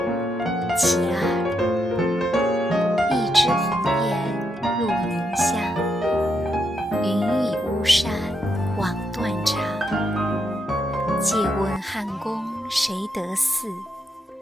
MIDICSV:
0, 0, Header, 1, 2, 480
1, 0, Start_track
1, 0, Tempo, 379747
1, 78, Time_signature, 4, 2, 24, 8
1, 14867, End_track
2, 0, Start_track
2, 0, Title_t, "Grand piano"
2, 0, Program_c, 0, 0
2, 0, Note_on_c, 0, 65, 64
2, 0, Note_on_c, 0, 70, 60
2, 0, Note_on_c, 0, 73, 87
2, 86, Note_on_c, 0, 46, 88
2, 111, Note_on_c, 0, 61, 57
2, 326, Control_c, 0, 64, 127
2, 367, Note_off_c, 0, 61, 0
2, 452, Note_off_c, 0, 70, 0
2, 456, Note_off_c, 0, 65, 0
2, 484, Note_off_c, 0, 73, 0
2, 492, Note_off_c, 0, 46, 0
2, 501, Note_on_c, 0, 77, 78
2, 568, Note_on_c, 0, 61, 54
2, 569, Control_c, 0, 64, 0
2, 569, Note_on_c, 0, 58, 52
2, 571, Note_on_c, 0, 53, 52
2, 572, Note_off_c, 0, 77, 0
2, 578, Note_on_c, 0, 78, 103
2, 830, Note_off_c, 0, 61, 0
2, 831, Note_off_c, 0, 58, 0
2, 832, Note_off_c, 0, 53, 0
2, 878, Note_on_c, 0, 77, 104
2, 881, Note_off_c, 0, 78, 0
2, 1043, Note_on_c, 0, 41, 81
2, 1044, Note_off_c, 0, 77, 0
2, 1048, Note_on_c, 0, 73, 101
2, 1064, Note_on_c, 0, 65, 86
2, 1065, Note_on_c, 0, 70, 82
2, 1343, Note_off_c, 0, 65, 0
2, 1344, Note_off_c, 0, 70, 0
2, 1356, Note_off_c, 0, 73, 0
2, 1368, Note_on_c, 0, 72, 72
2, 1451, Note_off_c, 0, 41, 0
2, 1526, Note_on_c, 0, 58, 55
2, 1529, Note_off_c, 0, 72, 0
2, 1529, Note_on_c, 0, 53, 58
2, 1540, Note_on_c, 0, 70, 97
2, 1545, Note_on_c, 0, 61, 87
2, 1548, Note_on_c, 0, 65, 89
2, 1789, Note_off_c, 0, 58, 0
2, 1792, Note_off_c, 0, 53, 0
2, 1824, Note_off_c, 0, 61, 0
2, 1826, Note_off_c, 0, 65, 0
2, 1834, Note_on_c, 0, 73, 98
2, 1843, Note_off_c, 0, 70, 0
2, 1999, Note_on_c, 0, 45, 77
2, 2003, Note_off_c, 0, 73, 0
2, 2008, Note_on_c, 0, 72, 100
2, 2021, Note_on_c, 0, 65, 67
2, 2022, Note_on_c, 0, 69, 65
2, 2245, Control_c, 0, 64, 127
2, 2380, Note_off_c, 0, 65, 0
2, 2381, Note_off_c, 0, 69, 0
2, 2401, Note_off_c, 0, 72, 0
2, 2409, Note_off_c, 0, 45, 0
2, 2414, Note_on_c, 0, 70, 79
2, 2491, Note_off_c, 0, 70, 0
2, 2496, Control_c, 0, 64, 0
2, 2501, Note_on_c, 0, 53, 60
2, 2505, Note_on_c, 0, 57, 61
2, 2512, Note_on_c, 0, 69, 104
2, 2524, Note_on_c, 0, 60, 72
2, 2532, Note_on_c, 0, 65, 73
2, 2760, Note_off_c, 0, 53, 0
2, 2763, Note_off_c, 0, 57, 0
2, 2791, Note_on_c, 0, 72, 107
2, 2795, Note_off_c, 0, 60, 0
2, 2799, Note_off_c, 0, 65, 0
2, 2809, Note_off_c, 0, 69, 0
2, 2945, Note_on_c, 0, 46, 94
2, 2953, Note_on_c, 0, 73, 115
2, 2962, Note_off_c, 0, 72, 0
2, 2965, Note_on_c, 0, 70, 75
2, 2966, Note_on_c, 0, 61, 60
2, 2967, Note_on_c, 0, 68, 89
2, 3205, Control_c, 0, 64, 127
2, 3230, Note_off_c, 0, 61, 0
2, 3361, Note_off_c, 0, 46, 0
2, 3410, Note_on_c, 0, 53, 61
2, 3411, Note_off_c, 0, 70, 0
2, 3412, Note_off_c, 0, 68, 0
2, 3428, Note_on_c, 0, 56, 56
2, 3428, Note_on_c, 0, 75, 111
2, 3434, Note_on_c, 0, 61, 68
2, 3438, Note_off_c, 0, 73, 0
2, 3457, Control_c, 0, 64, 0
2, 3683, Note_off_c, 0, 53, 0
2, 3696, Note_off_c, 0, 56, 0
2, 3701, Note_off_c, 0, 61, 0
2, 3748, Note_off_c, 0, 75, 0
2, 3765, Note_on_c, 0, 77, 119
2, 3929, Note_off_c, 0, 77, 0
2, 3931, Note_on_c, 0, 49, 76
2, 3935, Note_on_c, 0, 79, 107
2, 3946, Note_on_c, 0, 65, 60
2, 4159, Control_c, 0, 64, 127
2, 4204, Note_off_c, 0, 65, 0
2, 4230, Note_on_c, 0, 80, 115
2, 4241, Note_off_c, 0, 79, 0
2, 4336, Note_off_c, 0, 49, 0
2, 4377, Note_on_c, 0, 56, 54
2, 4383, Note_on_c, 0, 53, 56
2, 4389, Note_on_c, 0, 61, 56
2, 4390, Note_off_c, 0, 80, 0
2, 4399, Note_on_c, 0, 85, 119
2, 4409, Note_on_c, 0, 80, 91
2, 4416, Note_on_c, 0, 77, 87
2, 4418, Control_c, 0, 64, 0
2, 4648, Note_off_c, 0, 56, 0
2, 4653, Note_off_c, 0, 53, 0
2, 4657, Note_off_c, 0, 61, 0
2, 4696, Note_off_c, 0, 80, 0
2, 4699, Note_on_c, 0, 84, 101
2, 4700, Note_off_c, 0, 77, 0
2, 4713, Note_off_c, 0, 85, 0
2, 4859, Note_on_c, 0, 49, 92
2, 4875, Note_on_c, 0, 82, 115
2, 4876, Note_off_c, 0, 84, 0
2, 4886, Note_on_c, 0, 64, 62
2, 4892, Note_on_c, 0, 76, 103
2, 4893, Note_on_c, 0, 73, 97
2, 5107, Control_c, 0, 64, 127
2, 5150, Note_off_c, 0, 64, 0
2, 5178, Note_off_c, 0, 76, 0
2, 5179, Note_off_c, 0, 73, 0
2, 5191, Note_off_c, 0, 82, 0
2, 5201, Note_on_c, 0, 80, 69
2, 5209, Note_on_c, 0, 76, 66
2, 5212, Note_on_c, 0, 73, 64
2, 5278, Note_off_c, 0, 49, 0
2, 5365, Note_on_c, 0, 56, 56
2, 5366, Note_on_c, 0, 52, 58
2, 5382, Control_c, 0, 64, 0
2, 5386, Note_on_c, 0, 61, 54
2, 5629, Note_off_c, 0, 52, 0
2, 5629, Note_off_c, 0, 56, 0
2, 5644, Note_off_c, 0, 61, 0
2, 5806, Note_off_c, 0, 76, 0
2, 5807, Note_off_c, 0, 73, 0
2, 5845, Note_on_c, 0, 46, 83
2, 5847, Note_off_c, 0, 80, 0
2, 5855, Note_on_c, 0, 82, 109
2, 5870, Note_on_c, 0, 62, 58
2, 5874, Note_on_c, 0, 74, 87
2, 5877, Note_on_c, 0, 77, 79
2, 6078, Control_c, 0, 64, 127
2, 6127, Note_off_c, 0, 62, 0
2, 6149, Note_off_c, 0, 74, 0
2, 6151, Note_off_c, 0, 77, 0
2, 6161, Note_off_c, 0, 82, 0
2, 6175, Note_on_c, 0, 80, 101
2, 6199, Note_on_c, 0, 74, 76
2, 6199, Note_on_c, 0, 77, 73
2, 6252, Note_off_c, 0, 46, 0
2, 6341, Control_c, 0, 64, 0
2, 6351, Note_on_c, 0, 53, 45
2, 6361, Note_on_c, 0, 58, 49
2, 6364, Note_on_c, 0, 62, 56
2, 6608, Note_off_c, 0, 53, 0
2, 6615, Note_off_c, 0, 58, 0
2, 6617, Note_off_c, 0, 62, 0
2, 6703, Note_off_c, 0, 74, 0
2, 6703, Note_off_c, 0, 77, 0
2, 6729, Note_off_c, 0, 80, 0
2, 6740, Note_on_c, 0, 79, 91
2, 6806, Note_on_c, 0, 41, 72
2, 6814, Note_off_c, 0, 79, 0
2, 6814, Note_on_c, 0, 80, 111
2, 6835, Note_on_c, 0, 74, 92
2, 6842, Note_on_c, 0, 77, 75
2, 7109, Note_off_c, 0, 74, 0
2, 7113, Note_off_c, 0, 77, 0
2, 7116, Note_on_c, 0, 82, 84
2, 7120, Note_off_c, 0, 80, 0
2, 7213, Note_off_c, 0, 41, 0
2, 7278, Note_on_c, 0, 53, 52
2, 7280, Note_on_c, 0, 74, 105
2, 7283, Note_off_c, 0, 82, 0
2, 7286, Note_on_c, 0, 58, 46
2, 7294, Note_on_c, 0, 62, 60
2, 7303, Note_on_c, 0, 70, 84
2, 7308, Note_on_c, 0, 68, 80
2, 7543, Note_off_c, 0, 53, 0
2, 7549, Note_off_c, 0, 58, 0
2, 7555, Note_off_c, 0, 62, 0
2, 7583, Note_off_c, 0, 70, 0
2, 7585, Note_off_c, 0, 68, 0
2, 7592, Note_off_c, 0, 74, 0
2, 7604, Note_on_c, 0, 75, 103
2, 7626, Note_on_c, 0, 67, 77
2, 7637, Note_on_c, 0, 70, 79
2, 7734, Note_on_c, 0, 39, 64
2, 7756, Note_on_c, 0, 55, 47
2, 8002, Control_c, 0, 64, 127
2, 8021, Note_off_c, 0, 55, 0
2, 8135, Note_off_c, 0, 67, 0
2, 8141, Note_off_c, 0, 70, 0
2, 8153, Note_off_c, 0, 39, 0
2, 8161, Note_on_c, 0, 79, 76
2, 8162, Note_off_c, 0, 75, 0
2, 8234, Note_on_c, 0, 55, 44
2, 8243, Note_off_c, 0, 79, 0
2, 8246, Note_on_c, 0, 61, 48
2, 8247, Note_on_c, 0, 58, 42
2, 8252, Control_c, 0, 64, 0
2, 8257, Note_on_c, 0, 80, 93
2, 8500, Note_off_c, 0, 55, 0
2, 8508, Note_off_c, 0, 61, 0
2, 8509, Note_off_c, 0, 58, 0
2, 8560, Note_off_c, 0, 80, 0
2, 8568, Note_on_c, 0, 79, 90
2, 8729, Note_off_c, 0, 79, 0
2, 8737, Note_on_c, 0, 44, 74
2, 8747, Note_on_c, 0, 75, 89
2, 8760, Note_on_c, 0, 60, 52
2, 8763, Note_on_c, 0, 72, 71
2, 8764, Note_on_c, 0, 68, 64
2, 8941, Control_c, 0, 64, 127
2, 9013, Note_off_c, 0, 60, 0
2, 9111, Note_off_c, 0, 68, 0
2, 9111, Note_off_c, 0, 72, 0
2, 9124, Note_on_c, 0, 77, 77
2, 9129, Note_off_c, 0, 75, 0
2, 9138, Note_off_c, 0, 44, 0
2, 9192, Note_on_c, 0, 51, 43
2, 9199, Note_on_c, 0, 60, 48
2, 9203, Note_on_c, 0, 56, 40
2, 9203, Note_on_c, 0, 75, 86
2, 9204, Note_off_c, 0, 77, 0
2, 9210, Control_c, 0, 64, 0
2, 9216, Note_on_c, 0, 72, 71
2, 9223, Note_on_c, 0, 68, 67
2, 9457, Note_off_c, 0, 51, 0
2, 9462, Note_off_c, 0, 60, 0
2, 9466, Note_off_c, 0, 56, 0
2, 9498, Note_off_c, 0, 72, 0
2, 9501, Note_off_c, 0, 68, 0
2, 9512, Note_off_c, 0, 75, 0
2, 9518, Note_on_c, 0, 72, 83
2, 9679, Note_on_c, 0, 39, 61
2, 9683, Note_off_c, 0, 72, 0
2, 9699, Note_on_c, 0, 70, 58
2, 9700, Note_on_c, 0, 67, 49
2, 9711, Note_on_c, 0, 63, 54
2, 9714, Note_on_c, 0, 55, 38
2, 9913, Control_c, 0, 64, 127
2, 9968, Note_off_c, 0, 55, 0
2, 10086, Note_off_c, 0, 39, 0
2, 10172, Control_c, 0, 64, 0
2, 10175, Note_on_c, 0, 29, 64
2, 10178, Note_on_c, 0, 41, 55
2, 10528, Note_off_c, 0, 29, 0
2, 10530, Note_off_c, 0, 41, 0
2, 10644, Note_on_c, 0, 31, 69
2, 10650, Note_on_c, 0, 43, 62
2, 11002, Note_off_c, 0, 31, 0
2, 11005, Note_off_c, 0, 43, 0
2, 11077, Note_off_c, 0, 67, 0
2, 11083, Note_off_c, 0, 63, 0
2, 11109, Note_on_c, 0, 46, 61
2, 11111, Note_on_c, 0, 34, 59
2, 11127, Note_off_c, 0, 70, 0
2, 11472, Note_off_c, 0, 46, 0
2, 11473, Note_off_c, 0, 34, 0
2, 11603, Note_on_c, 0, 32, 53
2, 11606, Note_on_c, 0, 44, 64
2, 11610, Note_on_c, 0, 84, 64
2, 11628, Note_on_c, 0, 72, 53
2, 11834, Control_c, 0, 64, 127
2, 11903, Note_off_c, 0, 72, 0
2, 11915, Note_off_c, 0, 84, 0
2, 11934, Note_on_c, 0, 85, 83
2, 11949, Note_on_c, 0, 73, 55
2, 12008, Note_off_c, 0, 32, 0
2, 12010, Note_off_c, 0, 44, 0
2, 12067, Note_on_c, 0, 51, 38
2, 12079, Note_on_c, 0, 56, 41
2, 12083, Note_on_c, 0, 87, 74
2, 12084, Note_on_c, 0, 60, 46
2, 12087, Note_off_c, 0, 73, 0
2, 12089, Note_off_c, 0, 85, 0
2, 12092, Control_c, 0, 64, 0
2, 12102, Note_on_c, 0, 75, 66
2, 12333, Note_off_c, 0, 51, 0
2, 12342, Note_off_c, 0, 56, 0
2, 12346, Note_off_c, 0, 60, 0
2, 12379, Note_off_c, 0, 75, 0
2, 12391, Note_off_c, 0, 87, 0
2, 12400, Note_on_c, 0, 91, 89
2, 12414, Note_on_c, 0, 79, 61
2, 12530, Note_on_c, 0, 32, 64
2, 12530, Note_on_c, 0, 44, 81
2, 12543, Note_on_c, 0, 89, 86
2, 12559, Note_off_c, 0, 79, 0
2, 12562, Note_off_c, 0, 91, 0
2, 12564, Note_on_c, 0, 77, 62
2, 12801, Control_c, 0, 64, 127
2, 12843, Note_on_c, 0, 87, 85
2, 12850, Note_off_c, 0, 77, 0
2, 12861, Note_off_c, 0, 89, 0
2, 12865, Note_on_c, 0, 84, 48
2, 12869, Note_on_c, 0, 75, 58
2, 12949, Note_off_c, 0, 32, 0
2, 12949, Note_off_c, 0, 44, 0
2, 13028, Note_on_c, 0, 56, 47
2, 13029, Note_on_c, 0, 54, 45
2, 13033, Note_on_c, 0, 60, 50
2, 13048, Control_c, 0, 64, 0
2, 13294, Note_off_c, 0, 56, 0
2, 13295, Note_off_c, 0, 54, 0
2, 13298, Note_off_c, 0, 60, 0
2, 13470, Note_off_c, 0, 84, 0
2, 13472, Note_off_c, 0, 75, 0
2, 13500, Note_on_c, 0, 49, 69
2, 13504, Note_off_c, 0, 87, 0
2, 13507, Note_on_c, 0, 37, 59
2, 13512, Note_on_c, 0, 85, 97
2, 13524, Note_on_c, 0, 73, 70
2, 13731, Control_c, 0, 64, 127
2, 13810, Note_off_c, 0, 73, 0
2, 13821, Note_on_c, 0, 84, 86
2, 13826, Note_off_c, 0, 85, 0
2, 13840, Note_on_c, 0, 72, 60
2, 13915, Note_off_c, 0, 49, 0
2, 13919, Note_off_c, 0, 37, 0
2, 13988, Note_on_c, 0, 53, 44
2, 13991, Note_off_c, 0, 72, 0
2, 13993, Note_off_c, 0, 84, 0
2, 13998, Note_on_c, 0, 56, 58
2, 14008, Note_on_c, 0, 61, 47
2, 14009, Note_on_c, 0, 85, 96
2, 14013, Control_c, 0, 64, 0
2, 14015, Note_on_c, 0, 73, 79
2, 14255, Note_off_c, 0, 53, 0
2, 14261, Note_off_c, 0, 56, 0
2, 14268, Note_off_c, 0, 61, 0
2, 14296, Note_off_c, 0, 73, 0
2, 14298, Note_off_c, 0, 85, 0
2, 14299, Note_on_c, 0, 88, 101
2, 14315, Note_on_c, 0, 76, 71
2, 14317, Note_on_c, 0, 85, 73
2, 14459, Note_on_c, 0, 37, 82
2, 14459, Note_on_c, 0, 49, 88
2, 14719, Control_c, 0, 64, 127
2, 14758, Note_off_c, 0, 76, 0
2, 14759, Note_off_c, 0, 85, 0
2, 14783, Note_off_c, 0, 88, 0
2, 14788, Note_on_c, 0, 85, 75
2, 14797, Note_on_c, 0, 80, 51
2, 14804, Note_on_c, 0, 73, 55
2, 14867, Note_off_c, 0, 37, 0
2, 14867, Note_off_c, 0, 49, 0
2, 14867, Note_off_c, 0, 73, 0
2, 14867, Note_off_c, 0, 80, 0
2, 14867, Note_off_c, 0, 85, 0
2, 14867, End_track
0, 0, End_of_file